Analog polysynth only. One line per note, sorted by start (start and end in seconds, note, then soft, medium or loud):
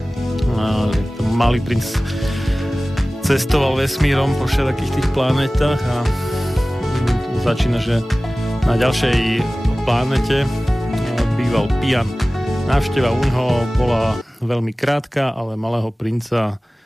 0.00 0.13 B3 medium
0.00 0.13 E4 medium
0.00 0.13 G#4 medium
0.00 0.13 B4 medium
0.16 0.51 B3 loud
0.16 0.51 E4 medium
0.16 0.51 G#4 medium
0.16 0.51 B4 loud
0.54 0.90 B3 loud
0.54 0.90 E4 medium
0.54 0.90 G#4 medium
0.54 0.90 B4 loud
0.93 1.16 B3 medium
0.93 1.16 E4 medium
0.93 1.16 G#4 medium
0.93 1.16 B4 medium
1.19 1.41 B3 loud
1.19 1.41 E4 medium
1.19 1.41 G#4 medium
1.19 1.41 B4 loud
1.44 1.58 C#4 medium
1.44 1.58 E4 medium
1.44 1.58 A4 medium
1.44 1.58 C#5 loud
1.83 2.18 C#4 medium
1.83 2.18 E4 medium
1.83 2.18 A4 medium
1.83 2.18 C#5 medium
2.21 2.57 C#4 loud
2.21 2.57 E4 medium
2.21 2.57 A4 medium
2.21 2.57 C#5 loud
2.60 2.95 C#4 loud
2.60 2.95 E4 medium
2.60 2.95 A4 medium
2.60 2.95 C#5 loud
3.11 3.46 C#4 medium
3.11 3.46 E4 medium
3.11 3.46 A4 medium
3.11 3.46 C#5 medium
3.49 3.63 C#4 medium
3.49 3.63 E4 medium
3.49 3.63 F#4 medium
3.49 3.63 A4 loud
3.88 4.23 C#4 medium
3.88 4.23 E4 medium
3.88 4.23 F#4 medium
3.88 4.23 A4 medium
4.26 4.62 C#4 loud
4.26 4.62 E4 medium
4.26 4.62 F#4 medium
4.26 4.62 A4 loud
4.65 5.00 C#4 loud
4.65 5.00 E4 medium
4.65 5.00 F#4 medium
4.65 5.00 A4 loud
5.03 5.26 C#4 medium
5.03 5.26 E4 medium
5.03 5.26 F#4 medium
5.03 5.26 A4 medium
5.29 5.52 C#4 loud
5.29 5.52 E4 medium
5.29 5.51 F#4 medium
5.29 5.51 A4 loud
5.55 5.68 C#4 loud
5.55 5.68 E4 medium
5.55 5.68 F#4 medium
5.55 5.68 A4 loud
5.93 6.28 C#4 medium
5.93 6.28 E4 medium
5.93 6.28 F#4 medium
5.93 6.28 A4 medium
6.31 6.67 C#4 medium
6.31 6.67 E4 medium
6.31 6.67 F#4 medium
6.31 6.67 A4 loud
6.70 7.05 C#4 loud
6.70 7.05 E4 medium
6.70 7.05 F#4 medium
6.70 7.05 A4 loud
7.09 7.31 C#4 medium
7.09 7.31 E4 medium
7.09 7.31 F#4 medium
7.09 7.31 A4 medium
7.34 7.57 C#4 loud
7.34 7.57 E4 medium
7.34 7.57 F#4 medium
7.34 7.57 A4 loud
7.60 7.74 A3 medium
7.60 7.74 C#4 medium
7.60 7.73 E4 medium
7.60 7.74 A4 loud
7.98 8.34 A3 medium
7.98 8.34 C#4 medium
7.98 8.34 E4 medium
7.98 8.34 A4 medium
8.37 8.72 A3 loud
8.37 8.72 C#4 medium
8.37 8.72 E4 medium
8.37 8.72 A4 loud
8.75 9.10 A3 loud
8.75 9.10 C#4 medium
8.75 9.10 E4 medium
8.75 9.10 A4 loud
9.14 9.36 A3 medium
9.14 9.36 C#4 medium
9.14 9.36 E4 medium
9.14 9.36 A4 medium
9.39 9.62 A3 loud
9.39 9.62 C#4 medium
9.39 9.62 E4 medium
9.39 9.62 A4 loud
9.65 9.79 A3 loud
9.65 9.79 C#4 medium
9.65 9.79 E4 medium
9.65 9.79 A4 loud
10.03 10.39 A3 medium
10.03 10.39 C#4 medium
10.03 10.39 E4 medium
10.03 10.39 A4 medium
10.42 10.77 A3 loud
10.42 10.77 C#4 medium
10.42 10.77 E4 medium
10.42 10.77 A4 loud
10.80 11.16 A3 loud
10.80 11.16 C#4 medium
10.80 11.16 E4 medium
10.80 11.16 A4 loud
11.18 11.41 A3 medium
11.18 11.41 C#4 medium
11.18 11.41 E4 medium
11.18 11.41 A4 medium
11.44 11.67 A3 loud
11.44 11.67 C#4 medium
11.44 11.67 E4 medium
11.44 11.67 A4 loud
11.70 11.84 C#4 loud
11.70 11.84 E4 medium
11.70 11.84 F#4 medium
11.70 11.84 A4 loud
12.08 12.44 C#4 medium
12.08 12.44 E4 medium
12.08 12.44 F#4 medium
12.08 12.44 A4 medium
12.47 12.82 C#4 loud
12.47 12.82 E4 medium
12.47 12.82 F#4 medium
12.47 12.82 A4 loud
12.85 13.21 C#4 loud
12.85 13.21 E4 medium
12.85 13.21 F#4 medium
12.85 13.21 A4 loud
13.24 13.46 C#4 medium
13.24 13.46 E4 medium
13.24 13.46 F#4 medium
13.24 13.46 A4 medium
13.49 13.72 C#4 loud
13.49 13.72 E4 medium
13.49 13.72 F#4 medium
13.49 13.72 A4 loud
13.75 13.89 C#4 medium
13.75 13.89 E4 medium
13.75 13.89 F#4 medium
13.75 13.89 A4 loud
14.13 14.21 C#4 medium
14.13 14.21 E4 medium
14.13 14.21 F#4 medium
14.13 14.21 A4 medium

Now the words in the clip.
Tam malý princ cestoval vesmírom po všetkých tých planetách a mm, to začína, že na ďalšej planete býval Pian. Návšteva u ňoho bola veľmi krátka, ale malého princa